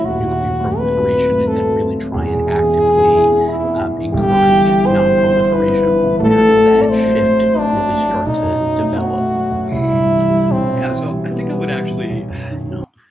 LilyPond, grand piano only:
\new Staff \with { instrumentName = "Grand piano" } { \clef bass \time 3/4 \key e \major \tempo 4 = 86 <dis,, dis,>16 dis16 fis16 a16 bis16 fis'16 bis16 a16 bis16 fis'16 bis16 fis16 | <e,, e,>16 b,16 e16 b16 e'16 b16 e'16 b16 e'16 b16 e'16 e16 | \key e \minor <g,, g,>16 g16 e16 b16 e'16 b16 e'16 b16 e'16 b16 e'16 e16 | <a,, a,>16 fis16 a16 c'16 a16 fis16 a16 fis16 a16 fis16 a16 fis16 |
b,,16 fis,16 fis16 a16 b16 a16 fis16 fis,16 c,16 g,16 e16 g16 | b,,16 b,16 e16 g16 b16 g16 e16 b,16 b,,16 fis,16 dis16 fis16 | }